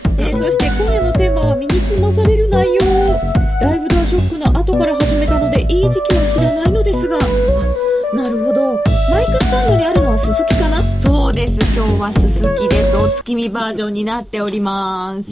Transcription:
<<
  \new Staff \with { instrumentName = "Soft synth lead" } { \time 4/4 \key b \minor \tempo 4 = 109 r8 b'8 fis''8 e''8 cis''4 r4 | r8 b'8 fis''8 e''8 fis''4 r4 | r8 d''4 e''8 r8 d''4 e''8 | r8 b'4 cis''8 b'8 d''16 cis''16 d''4 |
e''4 fis''8 e''8 cis''8 e''4 r8 | r2 r8 cis''16 b'16 cis''4 | }
  \new Staff \with { instrumentName = "Analog synth bass" } { \clef bass \time 4/4 \key b \minor a,,16 r16 a,16 r16 a,,16 r16 a,,16 a,,16 a,,16 r16 a,16 r16 a,,16 r16 fis,8~ | fis,16 r16 fis,16 r16 fis,,16 r16 fis,,16 fis,,16 fis,,16 r16 fis,16 r16 fis,,16 r16 fis,16 r16 | b,,16 r16 b,16 r16 b,,16 r16 b,,16 b,,16 b,,16 r16 b,16 r16 b,,16 r16 b,16 r16 | b,,16 r16 b,16 r16 b,,16 r16 b,,16 b,,16 r2 |
a,,16 r16 a,,16 a,,16 a,,16 r16 a,16 r16 a,,16 r16 a,,16 r16 a,,16 r16 fis,,8~ | fis,,16 r16 fis,,16 fis,,16 fis,,16 r16 fis,16 r16 fis,,16 r16 fis,,16 r16 fis,,16 r16 fis,,16 r16 | }
  \new DrumStaff \with { instrumentName = "Drums" } \drummode { \time 4/4 <hh bd>8 hh8 <hh bd sn>8 hh8 <hh bd>8 hh8 <hh bd sn>8 hh8 | <hh bd>8 hh8 <hh bd sn>8 hh8 <hh bd>8 hh8 <hh bd sn>8 hho8 | <hh bd>8 hh8 <hh bd sn>8 hh8 <hh bd>8 hh8 <hh bd sn>8 hho8 | <hh bd>8 hh8 <hh bd sn>8 hh8 r4 r4 |
<cymc hh bd>8 hh16 hh16 <hh bd sn>8 hh16 hh16 <hh bd>8 hh16 hh16 <hh bd sn>8 hho16 hh16 | <hh bd>8 hh16 hh16 <hh bd sn>8 hh16 hh16 <hh bd>8 hh16 hh16 <hh bd sn>8 hho16 hh16 | }
>>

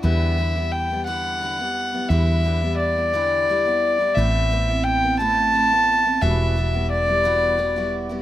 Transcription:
<<
  \new Staff \with { instrumentName = "Fiddle" } { \time 6/8 \key e \minor \tempo 4. = 58 e''4 g''8 fis''4. | e''4 d''2 | e''4 g''8 a''4. | e''4 d''4. r8 | }
  \new Staff \with { instrumentName = "Steel-string acoustic guitar" } { \time 6/8 \key e \minor <d e g b e'>8 <d g b e'>16 <g b e'>8 <g b e'>16 <d e g b e'>8 <d g b e'>16 <g b e'>8 <g b e'>16 | <d e g b e'>8 <d g b e'>16 <g b e'>8 <g b e'>16 <d e g b e'>8 <d g b e'>16 <g b e'>8 <g b e'>16 | <a, a b c' e'>8 <a b c' e'>16 <b c' e'>8 <b c' e'>16 <a, a b c' e'>8 <a b c' e'>16 <b c' e'>8 <b c' e'>16 | <e, e g b e' fis'>8 <g b e' fis'>16 <g b e' fis'>8 <g b e' fis'>16 <e, e g b e' fis'>8 <g b e' fis'>16 <g b e' fis'>8 <g b e' fis'>16 | }
  \new Staff \with { instrumentName = "Fretless electric bass" } { \clef bass \time 6/8 \key e \minor e,2. | e,2. | a,,2. | e,,2. | }
>>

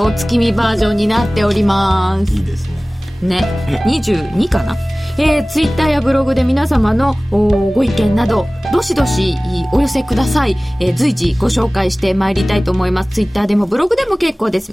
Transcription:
<<
  \new Staff \with { instrumentName = "Upright piano" } { \time 12/8 \key e \minor \tempo 4. = 54 e''4 e''2 r4. e''8 <fis'' g''>4 | e''4 e''2 r4 d''4 e''8 g''8 | <fis'' a''>2. r2. | }
  \new Staff \with { instrumentName = "Clean electric guitar" } { \time 12/8 \key e \minor <e d' g' b'>8 r4 <e d' g' b'>8 r2 r8 <e d' g' b'>8 r4 | r4. <e d' g' b'>8 r2 r8 <e d' g' b'>8 r4 | <b, a dis' fis'>8 r4 <b, a dis' fis'>8 r2 r8 <b, a dis' fis'>8 r4 | }
  \new Staff \with { instrumentName = "Fingered electric bass" } { \clef bass \time 12/8 \key e \minor e,,4. e,,4 e,8 e,,4. e,,4. | e,,4. e,,4 e,8 e,,4. e,,4. | b,,4. b,,4 b,8 b,,4. b,,4. | }
  \new DrumStaff \with { instrumentName = "Drums" } \drummode { \time 12/8 <bd cymr>8 cymr8 <bd cymr>8 <cymr sn>8 cymr8 cymr8 <bd cymr>8 cymr8 cymr8 <cymr sn>8 cymr8 <cymr sn>8 | <bd cymr>8 cymr8 <bd cymr>8 <cymr sn>8 cymr8 cymr8 <bd cymr>8 cymr8 <bd cymr>8 <cymr sn>8 cymr8 <cymr sn>8 | <bd cymr>8 cymr8 <bd cymr>8 <cymr sn>8 cymr8 cymr8 <bd cymr>8 cymr8 cymr8 <cymr sn>8 cymr8 cymr8 | }
>>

